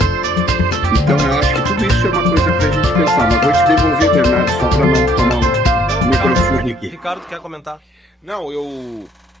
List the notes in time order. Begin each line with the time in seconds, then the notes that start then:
Already playing: F2 F3 A3 D4
0.00 F1 A4 C5, kick, cross-stick, closed hi-hat, shekere
0.23 F2 C3 A3 D5, closed hi-hat, shekere
0.36 closed hi-hat, high conga
0.48 D4 C5, kick, cross-stick, closed hi-hat, shekere
0.59 F2 C5, high conga
0.71 A3 A4, cross-stick, closed hi-hat, low conga, shekere
0.82 F2 G4, closed hi-hat
0.95 D2 D3 C4, kick, closed hi-hat, shekere
1.07 F4, high conga
1.18 C2 D4, cross-stick, closed hi-hat, shekere
1.30 G4, closed hi-hat
1.42 C2 D3 F4, kick, closed hi-hat, shekere
1.53 A4, cross-stick
1.65 C5, closed hi-hat, low conga, shekere
1.77 A1 A4, closed hi-hat
1.89 A#1 A#2 A#3 C5, kick, cross-stick, closed hi-hat, shekere
2.00 G1
2.13 D4 D5, closed hi-hat
2.25 closed hi-hat, high conga
2.36 F2 A2 F4 C5, kick, cross-stick, closed hi-hat, shekere
2.49 C5, high conga
2.59 G1 G2 A#4, closed hi-hat, low conga, shekere
2.72 A4, closed hi-hat
2.83 F1 F2 F3 A3 D4 A4 D5, kick, closed hi-hat, shekere
2.95 F4, high conga
3.07 D4 F5 A5, cross-stick, closed hi-hat, shekere
3.18 F1 G4 D5 F5, closed hi-hat
3.30 F3 A3 F4, kick, closed hi-hat, shekere
3.41 F1 A4, cross-stick
3.53 D4 C5 D5 F5, closed hi-hat, low conga, shekere
3.66 A4, closed hi-hat
3.77 F1 A4 C5, kick, cross-stick, closed hi-hat, shekere
4.00 F2 C3 A3 D5, closed hi-hat, shekere
4.05 A4
4.13 closed hi-hat, high conga
4.24 D4 C5, kick, cross-stick, closed hi-hat, shekere
4.35 F2 C5, high conga
4.47 A3 A4, cross-stick, closed hi-hat, low conga, shekere
4.52 F4
4.60 C2 G4, closed hi-hat
4.71 D2 D3 C4, kick, closed hi-hat, shekere
4.83 F4, high conga
4.95 C2 D4, cross-stick, closed hi-hat, shekere
5.07 G4, closed hi-hat
5.17 C2 D3 F4 C5, kick, closed hi-hat, shekere
5.21 A4
5.30 A4, cross-stick
5.42 C3 A4 C5, kick, closed hi-hat, low conga, shekere
5.53 A1 C5, closed hi-hat
5.65 A#1 A#3 C5 D5 F5, muted steel-string acoustic guitar stroke, kick, cross-stick, closed hi-hat, shekere
5.78 G1
5.89 D4 D5, closed hi-hat, shekere
6.01 closed hi-hat, high conga, low conga
6.12 F2 F3 A#3 C5, kick, cross-stick, closed hi-hat, shekere
6.23 C5, high conga
6.35 F1 F2 F3 A3 D4 F4 A4 C5, kick, crash, high conga, shekere
6.39 A4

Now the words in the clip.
Então eu acho que tudo isso é uma coisa para a gente pensar. Mas vou te devolver, Bernardo, só para não tomar um não, microfone aqui. Ricardo quer comentar? Não, eu.